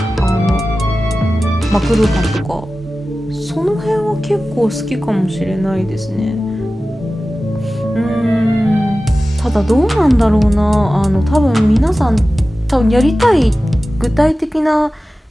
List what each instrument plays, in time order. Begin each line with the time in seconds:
Already playing: synth keys A2 A3, string section C#3 E3 G3 A4, flute G5, violin section G5
0.07 808-style bass A1
0.18 808-style bass A2, synth keys C#3, flute F5, violin section E6, kick, cross-stick
0.28 closed hi-hat
0.39 synth keys E3, violin section D6
0.49 808-style bass A1, kick
0.59 closed hi-hat
0.80 synth keys A2, flute E5, violin section C#6, closed hi-hat
1.01 violin section C#6
1.11 closed hi-hat
1.21 808-style bass E2, synth keys A3
1.42 synth keys A3, flute D5, violin section D6, closed hi-hat
1.62 808-style bass A#1, synth keys A2, violin section E6, snare, closed hi-hat
1.73 snare
1.83 synth keys C#3, violin section F6, snare
1.94 snare, closed hi-hat
2.04 808-style bass A1, synth keys E3, flute E5, violin section G6, snare, closed hi-hat
2.14 snare
2.24 808-style bass A2, flute G5, snare, closed hi-hat
2.35 snare
2.45 synth keys D3, string section D3 A3 E4 A4, violin section A4
2.66 violin section D5
2.86 synth keys D4
3.07 synth keys D4, violin section A#4
3.28 synth keys D3, violin section A4
3.49 synth keys E3, violin section F5
3.69 synth keys F3, violin section E5
4.11 synth keys D3, violin section D5
4.31 violin section C#5
4.52 synth keys D4
4.73 synth keys D4, violin section D5
4.93 synth keys D3, violin section E5
5.14 synth keys E3, violin section F5
5.35 synth keys F3, violin section D5
5.76 synth keys A2, string section C#3 G3, violin section A4
5.97 violin section C#5
6.17 synth keys A3
6.38 synth keys A3, violin section A4
6.59 synth keys A2, violin section G4
6.80 synth keys C#3, violin section E5
7.00 synth keys E3, violin section D5
7.42 synth keys A2, violin section C#5
7.63 violin section C#5
7.84 synth keys A3
8.04 synth keys A3, violin section D5
8.24 synth keys A2, violin section E5
8.45 synth keys C#3, violin section F5
8.66 synth keys E3, violin section G5
9.07 808-style bass D2, synth keys D3, kick, closed hi-hat, crash
9.38 closed hi-hat
9.49 synth keys D4
9.69 synth keys D4, closed hi-hat
9.90 synth keys D3, clap, closed hi-hat
10.11 808-style bass D2, synth keys E3, kick
10.21 closed hi-hat
10.31 synth keys F3
10.42 808-style bass D2, kick
10.52 closed hi-hat
10.72 synth keys D3, closed hi-hat
10.83 808-style bass D3
10.99 808-style bass D2
11.04 closed hi-hat
11.14 808-style bass D2, synth keys D4
11.35 synth keys D4, closed hi-hat
11.45 808-style bass A2
11.55 synth keys D3, clap, closed hi-hat
11.61 808-style bass D2
11.76 808-style bass D2, synth keys E3, kick
11.87 closed hi-hat
11.97 808-style bass D2, synth keys F3, closed hi-hat
12.18 808-style bass D2, kick, closed hi-hat
12.38 808-style bass A1, synth keys A2, kick, closed hi-hat
12.69 closed hi-hat
12.79 synth keys A3
13.00 synth keys A3, closed hi-hat
13.21 synth keys A2, 808-style bass A2, clap, closed hi-hat
13.31 808-style bass A1
13.42 808-style bass A2, synth keys C#3, kick
13.52 closed hi-hat
13.63 synth keys E3
13.73 808-style bass A1, kick
13.83 closed hi-hat
14.04 synth keys A2, closed hi-hat